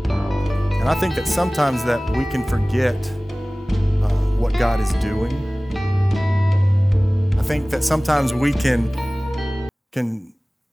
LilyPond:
<<
  \new Staff \with { instrumentName = "Clean electric guitar" } { \time 12/8 \key c \major \tempo 4. = 49 d''16 b'16 d''16 b'16 a'16 g'16 a'16 g'16 e'8 g'4 r2 g'8 | e'4 g'8 e'8 r2 d''4 bes'8 g'8 | }
  \new Staff \with { instrumentName = "Grand piano" } { \time 12/8 \key c \major <b e' f' g'>8 <b e' f' a'>8 <b e' f' a'>8 <b e' f' a'>8 <b e' g' a'>8 <b e' f' a'>8 <b e' f' a'>8 <b e' f' a'>8 <b e' f' b'>8 <b e' f' a'>8 <b e' f' a'>8 <b e' f' g'>8 | <bes d' e' a'>8 <bes d' e' a'>8 <bes d' e' a'>8 <bes d' e' g'>8 <bes d' e' c''>8 <bes d' e' a'>8 <bes d' e' a'>8 <bes d' e' bes'>8 <bes d' e' a'>8 <bes d' e' a'>8 <bes d' e' a''>8 <bes d' e' a'>8 | }
  \new Staff \with { instrumentName = "Upright bass" } { \clef bass \time 12/8 \key c \major g,,4 d,8 d,4. g,,4. g,,4. | c,4 g,8 g,4. c,4. c,4. | }
  \new DrumStaff \with { instrumentName = "Drums" } \drummode { \time 12/8 <bd cymr>8 cymr8 <cymr sn>8 <cymr sn>8 cymr8 <bd cymr>8 <bd cymr>8 cymr8 cymr8 <cymr sn>8 cymr8 cymr8 | <bd cymr>8 cymr8 cymr8 <cymr sn>8 cymr8 <bd cymr>8 <bd cymr>8 cymr8 cymr8 <cymr sn>8 cymr8 cymr8 | }
>>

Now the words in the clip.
And I think that sometimes that we can forget uh, what God is doing. I think that sometimes we can, can